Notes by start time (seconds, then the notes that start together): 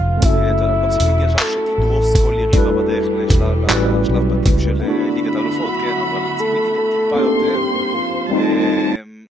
Already playing: F1 C#3 G#3 B3 C#4 D#4 F4 B4 F5
0.17 A3 C#4
0.22 F#1 F#3 E4 F#4 A4 E5, kick, closed hi-hat
0.29 A4
1.00 E1, closed hi-hat
1.38 A4, clap, closed hi-hat
1.78 A1
2.15 kick, closed hi-hat
2.52 E1 E3 G3 D4 E4, kick, closed hi-hat
2.56 F#4 B4
3.30 E1, kick, closed hi-hat
3.67 A1 G3 A3 C#4 E4, clap, closed hi-hat
3.71 F#4 B4
4.09 B1
4.46 C#2, kick, closed hi-hat
4.80 A3 B3
4.85 D3 D4 E4 F#4 E5 B5
4.90 F#4
5.63 F#4
6.40 A4
6.78 A4
7.14 A#3 C4 D4 C5 C6
7.18 D#4 G4
7.55 G4
7.94 F4
8.29 F3 G3 A3 C4 D#4 A5
8.33 D#4 F4